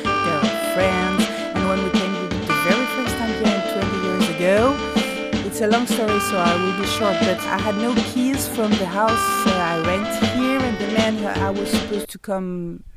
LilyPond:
<<
  \new Staff \with { instrumentName = "Tenor saxophone" } { \time 4/4 \key g \major \tempo 4 = 159 g'4 e'4 d'4 e'4 | d'4 d'4 r8 d'4. | fis'4 e'4 d'4 c'4 | d'4 c'4 r2 |
g'4 g'4 d'8 e'4 d'8 | d'4. r2 r8 | g'4 g'4 d'8 e'8 e'8 g'8 | fis'4. r2 r8 | }
  \new Staff \with { instrumentName = "Steel-string acoustic guitar" } { \time 4/4 \key g \major <g, d g b d' g'>8 <g b d' g'>8 <g b d' g'>8 <g b d' g'>8 <g, d g b d' g'>8 <g b d' g'>8 <g b d' g'>8 <g b d' g'>8 | <d fis c' d' a'>8 <c' d' a'>8 <fis c' d' a'>8 <c' d' a'>8 <d fis c' d' a'>8 <c' d' a'>8 <fis d' a'>8 <c' d' a'>8 | <d fis c' d' a'>8 <c' d' a'>8 <fis c' d' a'>8 <c' d' a'>8 <d fis c' d' a'>8 <c' d' a'>8 <fis c' d' a'>8 <c' d' a'>8 | <d fis c' d' a'>8 <c' d' a'>8 <fis c' d' a'>8 <c' d' a'>8 <d fis c' d' a'>8 <c' d' a'>8 <fis c' d' a'>8 <c' d' a'>8 |
<g, d g b d' g'>8 <g b d' g'>8 <g b d' g'>8 <g b d' g'>8 <g, d g b d' g'>8 <g b d' g'>8 <g b d'>8 <g b d' g'>8 | <g, d g b d' g'>8 <g b d' g'>8 <g b d' g'>8 <g b d' g'>8 <g, d g b d' g'>8 <g b d' g'>8 <g b d' g'>8 <g b d' g'>8 | <c g c' e' g'>8 <c' e' g'>8 <g c' e' g'>8 <c' e' g'>8 <c g c' e' g'>8 <c' e' g'>8 <g c' e' g'>8 <c' e' g'>8 | <d fis c' d' a'>8 <c' d' a'>8 <fis c' d' a'>8 <c' d' a'>8 <d fis c' d' a'>8 <c' d' a'>8 <fis c' d' a'>8 <c' d' a'>8 | }
  \new Staff \with { instrumentName = "Upright bass" } { \clef bass \time 4/4 \key g \major g,,4. r8 d,4. r8 | d,4. r8 a,,4. r8 | d,4. r8 a,,4. r8 | d,4. r8 a,,4. r8 |
b,,8 r8 aes,,8 r8 a,,8 r8 a,,8 r8 | b,,8 r8 g,,8 r8 a,,8 r8 b,,8 r8 | c,8 r8 d,8 r8 e,8 r8 g,8 r8 | d,8 r8 a,8 r8 fis,8 r8 d,8 r8 | }
  \new DrumStaff \with { instrumentName = "Drums" } \drummode { \time 4/4 <bd sn>8 sn8 <hhp sn>8 sn8 <bd sn>16 sn16 sn8 <hhp sn>8 sn8 | <bd sn>8 sn8 <hhp sn>8 sn8 <bd sn>16 sn16 sn8 <hhp sn>8 sn8 | <bd sn>8 sn8 <hhp sn>8 sn8 <bd sn>16 sn16 sn8 <hhp sn>8 sn8 | <bd sn>8 sn8 <hhp sn>8 sn8 <bd sn>4 <hhp sn>8 sn8 |
<bd sn>8 sn16 sn16 <hhp bd sn>8 sn8 <bd sn>8 sn16 sn16 <hhp bd sn>8 sn8 | <bd sn>8 sn16 sn16 <hhp bd sn>8 sn8 <bd sn>8 sn16 sn16 <hhp bd sn>8 sn8 | <bd sn>8 sn16 sn16 <hhp bd sn>8 sn8 <bd sn>8 sn16 sn16 <hhp bd sn>8 sn8 | <bd sn>8 sn16 sn16 <hhp bd sn>8 sn8 <bd sn>8 sn16 sn16 <hhp bd sn>8 sn8 | }
>>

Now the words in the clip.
they're our friends. And when we came the, the very first time here in 20 years ago it's a long story so i will be short but i had no keys from the house uh, i rent here and the man who i was supposed to come